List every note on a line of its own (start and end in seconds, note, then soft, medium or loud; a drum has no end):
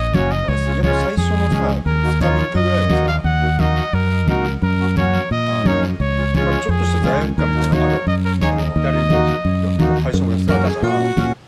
0.00 0.14 A#1 medium
0.00 0.16 D#5 loud
0.14 0.42 F#1 medium
0.14 0.32 A#3 medium
0.14 0.32 C#4 medium
0.14 0.32 F#4 medium
0.14 0.33 C#5 medium
0.14 high conga medium
0.14 short guiro medium
0.31 0.50 D#5 medium
0.31 short guiro medium
0.48 1.03 C#2 medium
0.48 0.82 C#5 medium
0.48 high conga soft
0.48 long guiro medium
0.65 0.72 G#3 medium
0.65 0.72 C#4 medium
0.65 0.72 F4 medium
0.83 1.07 G#3 medium
0.83 1.07 C#4 medium
0.83 1.07 F4 medium
0.83 1.15 C#5 medium
0.83 high conga medium
0.83 short guiro medium
1.00 short guiro medium
1.17 1.52 F2 medium
1.17 1.66 G#4 medium
1.17 high conga soft
1.17 long guiro medium
1.51 1.79 C#2 medium
1.51 1.70 G#3 medium
1.51 1.70 C#4 medium
1.51 1.70 G#4 medium
1.51 high conga medium
1.51 short guiro medium
1.69 short guiro medium
1.86 2.41 D#2 medium
1.86 2.18 A#4 medium
1.86 high conga soft
1.86 long guiro medium
2.03 2.09 A#3 medium
2.03 2.09 D#4 medium
2.03 2.10 F#4 medium
2.20 2.45 A#3 medium
2.20 2.45 D#4 medium
2.20 2.45 F4 medium
2.20 2.53 C#5 medium
2.20 high conga medium
2.20 short guiro medium
2.38 short guiro medium
2.55 2.90 F#2 medium
2.55 3.03 D#5 loud
2.55 high conga soft
2.55 long guiro medium
2.89 3.17 D#2 medium
2.89 3.07 A#3 medium
2.89 3.08 D#4 medium
2.89 3.08 F#4 medium
2.89 high conga medium
2.89 short guiro medium
3.07 3.15 F5 medium
3.07 short guiro medium
3.24 3.79 D#2 medium
3.24 3.61 F#5 medium
3.24 high conga soft
3.24 long guiro medium
3.41 3.47 A#3 medium
3.41 3.48 D#4 medium
3.41 3.48 F#4 medium
3.58 3.82 A#3 medium
3.58 3.83 D#4 medium
3.58 3.83 F#4 medium
3.58 3.95 D#5 medium
3.58 high conga medium
3.58 short guiro medium
3.76 short guiro medium
3.93 4.28 F#2 medium
3.93 4.28 A#4 medium
3.93 high conga soft
3.93 long guiro medium
4.28 4.55 C#2 medium
4.28 4.46 A#3 medium
4.28 4.46 D#4 medium
4.28 4.46 F#4 medium
4.28 4.52 A#4 medium
4.28 high conga medium
4.28 short guiro medium
4.45 short guiro medium
4.62 5.17 F#2 medium
4.62 4.95 A#4 medium
4.62 high conga soft
4.62 long guiro medium
4.80 4.85 A#3 medium
4.80 4.86 C#4 medium
4.80 4.86 F#4 medium
4.96 5.21 A#3 medium
4.96 5.21 C#4 medium
4.96 5.21 F#4 medium
4.96 5.29 C#5 medium
4.96 high conga medium
4.96 short guiro medium
5.14 short guiro medium
5.31 5.65 A#2 medium
5.31 5.68 D#5 medium
5.31 high conga soft
5.31 long guiro medium
5.65 5.93 F#2 medium
5.65 5.84 A#3 medium
5.65 5.84 C#4 medium
5.65 5.84 D#4 medium
5.65 5.83 C#5 medium
5.65 high conga medium
5.65 short guiro medium
5.83 short guiro medium
6.00 6.55 C#2 medium
6.00 6.33 C#5 medium
6.00 high conga soft
6.00 long guiro medium
6.17 6.23 G#3 medium
6.17 6.23 C#4 medium
6.17 6.24 F4 medium
6.34 6.59 G#3 medium
6.34 6.59 C#4 medium
6.34 6.59 F4 medium
6.34 6.71 C#5 medium
6.34 high conga medium
6.34 short guiro medium
6.52 short guiro medium
6.69 7.03 F2 medium
6.69 7.21 G#4 medium
6.69 high conga soft
6.69 long guiro medium
7.03 7.31 C#2 medium
7.03 7.21 G#3 medium
7.03 7.22 C#4 medium
7.03 7.22 F4 medium
7.03 high conga medium
7.03 short guiro medium
7.21 short guiro medium
7.38 7.93 D#2 medium
7.38 7.75 A#4 medium
7.38 high conga soft
7.38 long guiro medium
7.55 7.61 A#3 medium
7.55 7.61 D#4 medium
7.55 7.62 F#4 medium
7.72 7.97 A#3 medium
7.72 7.97 D#4 medium
7.72 7.97 F#4 medium
7.72 8.07 C#5 medium
7.72 high conga medium
7.72 short guiro medium
7.89 short guiro medium
8.07 8.41 F#2 medium
8.07 8.15 D#5 medium
8.07 high conga soft
8.07 long guiro medium
8.25 8.32 A#4 medium
8.41 8.69 D#2 medium
8.41 8.59 A#3 medium
8.41 8.60 D#4 medium
8.41 8.60 G#4 medium
8.41 8.49 C#5 medium
8.41 high conga medium
8.41 short guiro medium
8.58 9.93 D#5 medium
8.58 short guiro medium
8.76 9.31 D#2 loud
8.76 high conga soft
8.76 long guiro medium
8.93 8.99 A#3 medium
8.93 8.99 D#4 medium
8.93 8.99 F4 medium
9.10 9.35 A#3 medium
9.10 9.35 D#4 medium
9.10 9.35 F#4 medium
9.10 high conga medium
9.10 short guiro medium
9.27 short guiro medium
9.45 9.79 F#2 medium
9.45 high conga soft
9.45 long guiro medium
9.79 10.07 D#2 medium
9.79 9.97 A#3 medium
9.79 9.98 D#4 medium
9.79 9.98 F#4 medium
9.79 high conga medium
9.79 short guiro medium
9.96 short guiro medium
10.13 10.69 F#2 medium
10.13 cowbell loud
10.13 high conga soft
10.13 long guiro medium
10.48 10.66 A#3 medium
10.48 10.67 C#4 medium
10.48 10.67 F#4 medium
10.48 10.65 A#4 medium
10.48 high conga medium
10.48 short guiro medium
10.65 10.82 G#4 medium
10.65 short guiro medium
10.82 11.10 A#2 medium
10.82 11.34 F#4 loud
10.82 cowbell medium
10.82 high conga soft
10.82 long guiro medium
10.99 11.06 A#3 medium
10.99 11.06 C#4 medium
10.99 11.06 F#4 medium
11.16 11.34 A#2 medium
11.16 11.34 A#3 medium
11.16 11.34 C#4 medium
11.16 11.34 F#4 medium
11.16 high conga medium
11.16 low timbale medium
11.16 short guiro medium